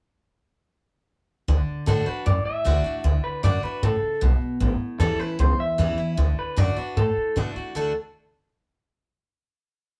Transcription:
1.48 upright bass D2, steel-string acoustic guitar D3
1.68 muted upright bass stroke
1.86 upright bass A2, steel-string acoustic guitar D3 A3 D4 F#4, clean electric guitar A4
2.06 steel-string acoustic guitar D4 F#4, clean electric guitar B4, muted upright bass stroke
2.26 upright bass F#2, steel-string acoustic guitar A2, clean electric guitar D5
2.46 clean electric guitar E5, muted upright bass stroke
2.64 upright bass D2, steel-string acoustic guitar D3 A3 D4 F#4
2.84 steel-string acoustic guitar D4 F#4
3.04 upright bass D2, steel-string acoustic guitar D3
3.24 clean electric guitar B4, muted upright bass stroke
3.43 upright bass F#2, steel-string acoustic guitar D3 A3 D4 F#4, clean electric guitar D5
3.63 steel-string acoustic guitar D4 F#4, clean electric guitar B4, muted upright bass stroke
3.83 upright bass A2, steel-string acoustic guitar C#3, clean electric guitar A4
4.03 muted upright bass stroke
4.21 upright bass B1, steel-string acoustic guitar B2
4.41 muted upright bass stroke
4.60 upright bass A1, steel-string acoustic guitar A2
4.80 muted upright bass stroke
4.99 upright bass E2, steel-string acoustic guitar E3 G3 C#4 E4, clean electric guitar A4
5.19 steel-string acoustic guitar C#4 E4, clean electric guitar B4, muted upright bass stroke
5.39 upright bass C#2, steel-string acoustic guitar E2, clean electric guitar C5
5.59 clean electric guitar E5, muted upright bass stroke
5.78 upright bass E2, steel-string acoustic guitar E3 G3 C#4 E4
5.98 steel-string acoustic guitar C#4 E4, muted upright bass stroke
6.17 upright bass D2, steel-string acoustic guitar D3
6.38 clean electric guitar B4, muted upright bass stroke
6.56 upright bass F#2, steel-string acoustic guitar D3 A3 D4 F#4, clean electric guitar D5
6.76 steel-string acoustic guitar D4 F#4, clean electric guitar B4, muted upright bass stroke
6.97 upright bass A2, steel-string acoustic guitar A2, clean electric guitar A4
7.17 muted upright bass stroke
7.36 upright bass B2, steel-string acoustic guitar D3 A3 D4 F#4
7.56 steel-string acoustic guitar D4 F#4, muted upright bass stroke
7.75 upright bass D2, steel-string acoustic guitar D3 A3 D4 F#4, clean electric guitar A4

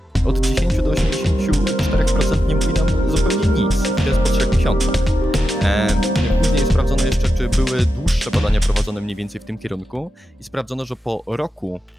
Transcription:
0.14 fm bass F1, ambient pad G3 D#4 F4 A#4, steel tongue drum C4, kick, closed hi-hat, cabasa
0.30 steel tongue drum G4
0.43 steel tongue drum C4, cabasa
0.57 fm bass F1, steel tongue drum C5, closed hi-hat, cabasa
0.70 steel tongue drum D#4, kick, closed hi-hat, cabasa
0.85 steel tongue drum G4
0.97 fm bass D#1, snare, cabasa
1.12 steel tongue drum G4, closed hi-hat, cabasa
1.24 steel tongue drum G3, kick, closed hi-hat, cabasa
1.39 steel tongue drum G3
1.52 fm bass F1, steel tongue drum C4, cabasa
1.66 steel tongue drum C5, closed hi-hat, cabasa
1.78 steel tongue drum A#3, kick, snare, closed hi-hat, cabasa
1.93 fm bass F1, steel tongue drum C5
2.06 steel tongue drum A#4, cabasa
2.21 steel tongue drum G4, closed hi-hat, cabasa
2.33 fm bass F1, steel tongue drum C4, ambient pad G4, kick, closed hi-hat, cabasa
2.48 steel tongue drum G4
2.61 steel tongue drum C4, cabasa
2.76 fm bass F1, steel tongue drum C5, closed hi-hat, cabasa
2.88 steel tongue drum D#4, kick, closed hi-hat, cabasa
3.03 steel tongue drum G4
3.16 fm bass D#1, steel tongue drum A#4, cabasa
3.30 steel tongue drum G4, closed hi-hat, cabasa
3.43 steel tongue drum G3, kick, closed hi-hat, cabasa
3.57 steel tongue drum G3
3.70 fm bass F1, steel tongue drum C4, cabasa
3.85 steel tongue drum C5, closed hi-hat, cabasa
3.97 steel tongue drum A#3, kick, snare, closed hi-hat, cabasa
4.12 fm bass F1, steel tongue drum C5
4.25 steel tongue drum A#4, cabasa
4.40 steel tongue drum G4, closed hi-hat, cabasa
4.51 fm bass D#1, ambient pad A#3 D#4 C5 D5, steel tongue drum C4, kick, closed hi-hat, cabasa
4.67 steel tongue drum G4
4.80 steel tongue drum C4, cabasa
4.94 fm bass D#1, steel tongue drum C5, closed hi-hat, cabasa
5.07 steel tongue drum D#4, kick, closed hi-hat, cabasa
5.22 steel tongue drum G4
5.34 fm bass D#1, steel tongue drum A#4, snare, cabasa
5.49 steel tongue drum G4, closed hi-hat, cabasa
5.61 steel tongue drum G3, kick, closed hi-hat, cabasa
5.76 steel tongue drum G3
5.89 fm bass D#1, steel tongue drum C4, cabasa
6.03 steel tongue drum C5, closed hi-hat, cabasa
6.16 steel tongue drum A#3, kick, snare, closed hi-hat, cabasa
6.30 fm bass D#1, steel tongue drum C5
6.43 steel tongue drum A#4, cabasa
6.57 steel tongue drum G4, closed hi-hat, cabasa
6.70 fm bass D#1, kick, closed hi-hat, cabasa
6.98 cabasa
7.12 fm bass D#1, closed hi-hat, cabasa
7.24 kick, closed hi-hat, cabasa
7.52 fm bass D#1, cabasa
7.67 closed hi-hat, cabasa
7.79 kick, closed hi-hat, cabasa
8.06 fm bass D#1, cabasa
8.21 closed hi-hat, cabasa
8.33 kick, snare, closed hi-hat, cabasa
8.48 fm bass D#1
8.62 cabasa
8.76 closed hi-hat, cabasa

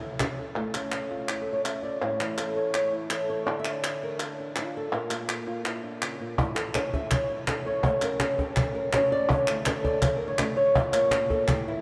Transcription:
Already playing: nylon-string guitar A2 E4 A4
0.03 cajon slap
0.20 nylon-string guitar C#4, cajon slap, clap
0.39 nylon-string guitar A4
0.56 nylon-string guitar A3, clap
0.74 nylon-string guitar C#4, clap
0.92 nylon-string guitar A4, clap
1.11 nylon-string guitar F4
1.29 nylon-string guitar E4, clap
1.41 nylon-string guitar A4
1.53 nylon-string guitar C#5
1.65 nylon-string guitar C#4 E5, clap
1.83 nylon-string guitar D5
2.01 nylon-string guitar A2 C#5, clap
2.20 nylon-string guitar E3 E4, clap
2.38 nylon-string guitar A4, clap
2.56 nylon-string guitar C#5
2.74 nylon-string guitar C#5, clap
2.93 nylon-string guitar E4
3.10 nylon-string guitar E3 A4, clap
3.30 nylon-string guitar C#5
3.46 nylon-string guitar D3 D5, clap
3.59 nylon-string guitar E5
3.65 nylon-string guitar D4, clap
3.73 nylon-string guitar D5
3.84 nylon-string guitar C#5, clap
4.03 nylon-string guitar A#4
4.20 nylon-string guitar A4, clap
4.40 nylon-string guitar D4
4.56 nylon-string guitar D4 F4, clap
4.77 nylon-string guitar A4
4.92 nylon-string guitar A#2 A#4, clap
5.10 nylon-string guitar A#3, clap
5.29 clap
5.47 nylon-string guitar F4
5.64 nylon-string guitar E4, clap
5.83 nylon-string guitar D4
6.02 nylon-string guitar C#3, clap
6.20 nylon-string guitar A#2
6.38 nylon-string guitar A2 E4, cajon bass, clap
6.55 nylon-string guitar E3 A4, clap
6.74 nylon-string guitar C#5, cajon slap, clap
6.94 nylon-string guitar E5, cajon bass, cajon slap
7.11 nylon-string guitar C#5, cajon bass, clap
7.29 nylon-string guitar E4, cajon slap
7.48 nylon-string guitar E3 A4, cajon slap, clap
7.66 nylon-string guitar C#5
7.84 nylon-string guitar A3 C#5, cajon bass, clap
8.02 nylon-string guitar C#4 A#4, cajon slap, clap
8.20 nylon-string guitar A4, cajon slap, clap
8.39 nylon-string guitar G4, cajon bass, cajon slap
8.56 nylon-string guitar A4, cajon bass, clap
8.75 nylon-string guitar A#4, cajon slap
8.93 nylon-string guitar C#4 C#5, cajon slap, clap
9.12 nylon-string guitar D5
9.29 nylon-string guitar D3 C#5, cajon bass, clap
9.47 nylon-string guitar A3 E4, clap
9.66 nylon-string guitar A4, cajon slap, clap
9.84 nylon-string guitar D5, cajon bass, cajon slap
10.02 nylon-string guitar C#5, cajon bass, clap
10.16 nylon-string guitar A#4
10.21 nylon-string guitar D4, cajon slap
10.28 nylon-string guitar C#5
10.38 nylon-string guitar A3 D5, cajon slap, clap
10.57 nylon-string guitar C#5
10.75 nylon-string guitar A#2 D5, cajon bass, clap
10.92 nylon-string guitar A#3 C#5, cajon slap, clap
11.11 nylon-string guitar A#4, cajon slap, clap
11.30 nylon-string guitar A4, cajon bass, cajon slap
11.48 nylon-string guitar A2 G4, cajon bass, clap
11.67 nylon-string guitar E3 E4, cajon slap

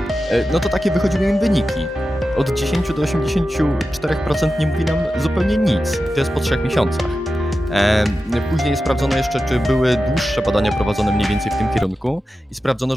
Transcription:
0.09 analog synth pad D#3 C4 G4, grand piano C4 D4 D#4 G4, soft synth lead D#5, kick, crash
0.36 sub bass C2
0.49 grand piano C4 D4 D#4 G4
0.62 soft synth lead D#5, finger snap, kick
0.89 sub bass C2, grand piano C4 D4 D#4 G4
1.15 soft synth lead D5, kick
1.42 sub bass C2, grand piano C4 D4 D#4 G4
1.69 soft synth lead C5, finger snap, kick
1.95 sub bass C2, grand piano C4 D4 D#4 G4
2.08 sub bass C2
2.22 grand piano C4 D4 D#4 A#4, analog synth pad F4, soft synth lead C5, kick
2.48 sub bass C2, soft synth lead G#4
2.62 grand piano C4 D4 D#4 G4
2.75 soft synth lead G4, finger snap, kick
3.01 sub bass C2, grand piano C4 D4 D#4 G4
3.15 soft synth lead G4
3.28 kick
3.54 sub bass C2, grand piano C4 D4 D#4 G4
3.81 finger snap, kick
4.07 sub bass C2, grand piano C4 D4 D#4 G4
4.21 sub bass C2
4.34 grand piano A#3 F4 G4, analog synth pad A#3 G4, soft synth lead D#5, kick
4.61 sub bass D#2
4.74 grand piano A#3 D#4 F4 G4
4.87 soft synth lead D#5, finger snap, kick
5.13 sub bass D#2, grand piano A#3 D#4 F4 A#4
5.40 soft synth lead C5, kick
5.67 sub bass D#2, grand piano A#3 D#4 F4 G4
5.87 soft synth lead C5
5.93 soft synth lead A#4, finger snap, kick
6.20 sub bass D#2, grand piano A#3 D#4 F4 G4
6.33 sub bass D#2
6.46 grand piano A#3 D#4 F4 G4, soft synth lead A#4, kick, closed hi-hat
6.73 sub bass D#2, soft synth lead G4, closed hi-hat
6.86 grand piano A#3 D#4 F4 G4
6.99 soft synth lead F4, finger snap, kick, closed hi-hat
7.26 sub bass D#2, grand piano A#3 D#4 F4 G4, closed hi-hat
7.40 soft synth lead F4
7.52 kick, closed hi-hat
7.79 sub bass D#2, grand piano A#3 D#4 F4 G4, closed hi-hat
8.06 finger snap, kick, closed hi-hat
8.32 sub bass D#2, grand piano A#3 D#4 F4 G4, closed hi-hat
8.46 sub bass D#2
8.59 grand piano C4 D4 D#4 G4, analog synth pad C4, soft synth lead F5, closed hi-hat
8.85 sub bass C2, closed hi-hat
8.99 grand piano C4 D4 D#4 A#4
9.12 soft synth lead F5, kick, snare, clap, closed hi-hat
9.38 sub bass C2, grand piano C4 D4 D#4 G4, closed hi-hat
9.65 soft synth lead D#5, kick, closed hi-hat
9.91 sub bass C2, grand piano C4 D4 D#4 G4, closed hi-hat
10.18 soft synth lead D5, kick, snare, clap, closed hi-hat
10.44 sub bass C2, grand piano C4 D4 D#4 G4, closed hi-hat
10.58 sub bass C2
10.64 soft synth lead G#5
10.71 grand piano C4 D4 D#4 G4, soft synth lead G5, kick, closed hi-hat
10.98 sub bass C2, open hi-hat
11.11 grand piano C4 D4 D#4 G4
11.24 soft synth lead G5, kick, snare, clap, closed hi-hat
11.51 sub bass C2, grand piano C4 D4 D#4 G4, open hi-hat
11.77 soft synth lead F5, kick, closed hi-hat

